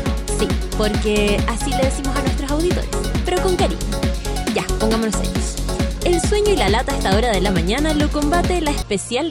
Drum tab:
CC |----------------|----------------|----------------|x---------------|
RD |--x---x---x---x-|--x---x---x---x-|--x---x---x---x-|--x---x---x---x-|
HH |xxoxxxoxxxoxxxox|xxoxxxoxxxoxxxox|xxoxxxoxxxoxxxox|xxoxxxoxxxoxxxox|
TB |xx-xxx-xxx-xxx-x|xx-xxx-xxx-xxx-x|xx-xxx-xxx-xxx-x|xx-xxx-xxx-xxx-x|
SD |o---o---o---o---|o---o---o---o---|o---o---o---o---|o---o---o---o---|
BD |o---o---o---o---|o---o---o---o---|o---o-----------|o---o---o---o---|

CC |----------------|
RD |--x---x---x---x-|
HH |xxoxxxoxxxoxxxox|
TB |xx-xxx-xxx-xxx-x|
SD |o---o---o---o---|
BD |o---o---o---o---|